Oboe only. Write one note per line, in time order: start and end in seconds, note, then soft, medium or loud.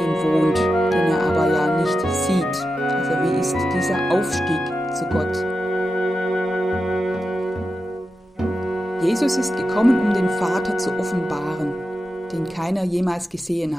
0.00 0.53 C#5 loud
0.54 0.72 D#5 loud
0.73 0.90 F5 loud
0.91 1.09 G#5 loud
1.11 1.31 F#5 loud
1.29 1.47 F5 loud
1.49 1.66 F#5 loud
1.67 1.84 F5 loud
1.86 2.03 D#5 loud
2.04 2.40 C#5 loud
2.41 2.62 D#5 loud
2.60 2.76 F5 loud
2.77 3.26 F#5 loud
3.55 3.77 B5 loud
3.75 3.93 A#5 loud
3.93 4.15 G#5 loud
4.14 4.31 F#5 loud
4.31 4.70 G#5 loud
4.70 5.11 F5 loud
5.10 7.96 F#5 loud
8.38 12.50 F#5 loud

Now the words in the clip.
ihm wohnt, den er aber ja nicht sieht? Also wie ist dieser Aufstieg zu Gott? Jesus ist gekommen, um den Vater zu offenbaren, den keiner jemals gesehen